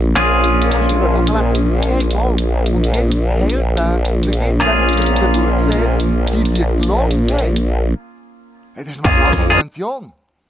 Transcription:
Already playing: wobble bass A#1, clean electric guitar A#3 C#4 F4 G#4
0.15 wobble bass A#1, clean electric guitar A#3 C#4 F4 G#4, closed hi-hat
0.44 closed hi-hat
0.62 closed hi-hat
0.71 closed hi-hat
0.89 closed hi-hat
1.27 closed hi-hat
1.55 closed hi-hat
1.83 closed hi-hat
2.00 closed hi-hat
2.10 closed hi-hat
2.38 closed hi-hat
2.66 closed hi-hat
2.84 closed hi-hat
2.94 closed hi-hat
3.12 closed hi-hat
3.50 closed hi-hat
3.77 closed hi-hat
4.05 closed hi-hat
4.23 closed hi-hat
4.33 closed hi-hat
4.60 clean electric guitar A#3 C#4 F4 G#4, closed hi-hat
4.89 closed hi-hat
4.93 closed hi-hat
4.97 closed hi-hat
5.02 closed hi-hat
5.06 closed hi-hat
5.16 closed hi-hat
5.34 closed hi-hat
5.72 closed hi-hat
6.00 closed hi-hat
6.27 closed hi-hat
6.45 closed hi-hat
6.55 closed hi-hat
6.83 closed hi-hat
7.11 closed hi-hat
7.28 closed hi-hat
7.38 closed hi-hat
7.56 closed hi-hat
9.04 wobble bass A#1, clean electric guitar A#3 C#4 F4 G#4, kick, closed hi-hat, sub drop, shaker
9.33 wobble bass F2, kick, cross-stick, closed hi-hat, shaker
9.50 clean electric guitar A#3 C#4 F4 G#4, shaker

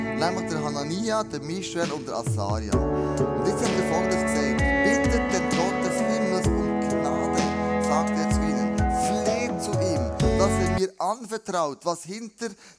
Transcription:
Already playing: felt piano A1 A2 A3 C#4 F#4 A4, cello A3
1.83 snare
2.27 mid tom
2.50 floor tom
2.72 felt piano D2 D3 A3 C#4 D4 F#4, harmonium D2 D3 F#3 C#5, kick, closed hi-hat
3.17 felt piano A3 C#4 F#4 G#4, closed hi-hat
3.65 cello A3, snare, closed hi-hat
4.11 closed hi-hat
4.35 closed hi-hat
4.58 cello C#4, kick, closed hi-hat
5.04 cello B3, kick, closed hi-hat
5.29 snare
5.51 snare, closed hi-hat
5.98 cello A3, closed hi-hat
6.44 felt piano E2 E3 G#3 B3 E4 G#4, harmonium E2 E3 G#3 B3, cello G#3, kick, closed hi-hat
6.90 felt piano G#3 B3 E4 B4, closed hi-hat
7.38 snare, closed hi-hat
7.84 closed hi-hat
8.07 closed hi-hat
8.31 kick, closed hi-hat
8.78 felt piano F#5, kick, closed hi-hat
9.03 snare
9.26 felt piano E5, snare, closed hi-hat
9.49 high tom
9.73 felt piano C#5, closed hi-hat, mid tom
9.96 closed hi-hat, floor tom
10.20 fingered electric bass F#1, harmonium A3 F#4 C#5 F#5, cello A3, felt piano A3 C#4 F#4 A4, kick, closed hi-hat, crash
10.43 closed hi-hat
10.66 closed hi-hat

